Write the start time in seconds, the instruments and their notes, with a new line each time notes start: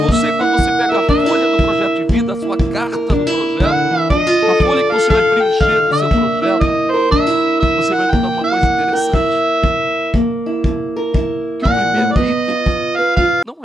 0.09 steel-string acoustic guitar C3 A#3, harmonica E5, kick
0.40 steel-string acoustic guitar E4, harmonica F#5
0.59 steel-string acoustic guitar C3, kick
0.91 steel-string acoustic guitar A#4, harmonica E5
1.08 steel-string acoustic guitar C3 D4, harmonica E5, kick
1.26 steel-string acoustic guitar E4
1.59 steel-string acoustic guitar C3, kick
2.09 steel-string acoustic guitar C3 A#3, kick
2.42 steel-string acoustic guitar E4
2.59 steel-string acoustic guitar C3, kick
2.93 steel-string acoustic guitar A#4
3.10 steel-string acoustic guitar C3 D4, kick
3.27 steel-string acoustic guitar E4
3.60 steel-string acoustic guitar D3, harmonica F#5, kick
3.91 steel-string acoustic guitar E3
4.10 steel-string acoustic guitar F3 D4, harmonica D#5, kick
4.27 steel-string acoustic guitar F4
4.42 steel-string acoustic guitar A4
4.60 steel-string acoustic guitar F3, harmonica D5, kick
4.92 steel-string acoustic guitar A4, harmonica F5
5.10 steel-string acoustic guitar F3 A4, harmonica F5, kick
5.42 harmonica G5
5.61 steel-string acoustic guitar D#3, harmonica F5, kick
5.90 steel-string acoustic guitar D3, harmonica E5
6.11 steel-string acoustic guitar C3 A#3, kick
6.42 steel-string acoustic guitar E4, harmonica E5
6.60 steel-string acoustic guitar C3, harmonica D#5, kick
6.91 steel-string acoustic guitar A#4, harmonica C5
7.10 steel-string acoustic guitar C3 D4, harmonica E5, kick
7.27 steel-string acoustic guitar E4
7.60 steel-string acoustic guitar C3, harmonica E5, kick
7.93 harmonica F#5
8.10 steel-string acoustic guitar C3 A#3, harmonica G5, kick
8.41 steel-string acoustic guitar E4, harmonica F#5
8.61 steel-string acoustic guitar C3, kick
8.93 steel-string acoustic guitar A#4, harmonica G5
9.13 steel-string acoustic guitar C3 E4, harmonica E5, kick
9.62 steel-string acoustic guitar C3, kick
10.14 steel-string acoustic guitar C3 A#3, kick
10.46 steel-string acoustic guitar E4
10.64 steel-string acoustic guitar C3, kick
10.96 steel-string acoustic guitar A#4
11.14 steel-string acoustic guitar C3 E4, kick
11.64 steel-string acoustic guitar A#2, harmonica F#5, kick
11.95 steel-string acoustic guitar A2
12.12 harmonica D5
12.16 steel-string acoustic guitar G2 B3, harmonica D#5, kick
12.48 steel-string acoustic guitar F4
12.66 steel-string acoustic guitar G2, kick
12.96 steel-string acoustic guitar B4, harmonica F5
13.17 steel-string acoustic guitar G2 F4, harmonica F5, kick